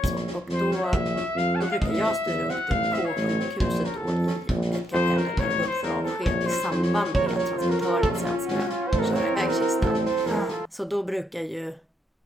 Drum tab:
SD |-oo-o-o-|-oo-o-o-|-oo-o-o-|-oo-ooo-|
BD |o-------|o-------|o-------|o-------|

SD |-oo-o-o-|-oo-o-o-|-oo-o-o-|-ooooooo|
BD |o-------|o-------|o-------|o-------|

SD |-oo-ooo-|-oo-ooo-|-oo-ooo-|-oooo-o-|
BD |o-------|o-------|o-------|o-------|